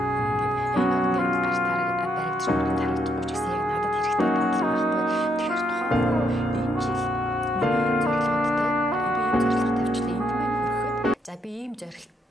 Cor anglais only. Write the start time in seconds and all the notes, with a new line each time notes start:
Already playing: G#4
0.77 F#4
1.19 F4
2.06 F#4
3.34 G#4
4.20 F#4
4.63 D#4
5.49 F4
6.76 F#4
7.62 F4
8.06 D4
8.92 F#4
10.20 G#4
11.04 F#4